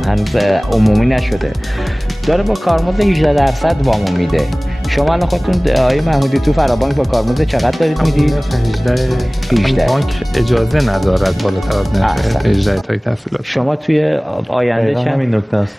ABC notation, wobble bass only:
X:1
M:4/4
L:1/16
Q:"Swing 16ths" 1/4=131
K:Bm
V:1 name="Wobble bass" clef=bass
A,,,2 D,, z2 G,,,3 A,,,4- A,,, A,,,3 | E,,,6 z2 E,,,3 B,,,2 E,,, z2 | B,,,2 E,, z2 A,,,3 B,,,4- B,,, F,,, B,,, B,,, | F,,,6 z2 F,,,3 C,,2 F,,, z2 |
A,,,2 D,, z2 G,,,3 A,,,4- A,,, A,,,3 | E,,,6 z2 E,,,3 B,,,2 E,,, z2 | B,,,2 E,, z2 A,,,3 B,,,6 D,, z |]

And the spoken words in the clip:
هنوز عمومی نشده. داره با کارمزد 18 درصد وامو میده. شما الان خودتون آقای محمودی تو فرابانک با کارمزد چقدر دارید می‌دید؟ 18 18 بانک اجازه ندارد بالاتر از نرخ 18 تای تسهیلات شما توی آینده چند همین نکته است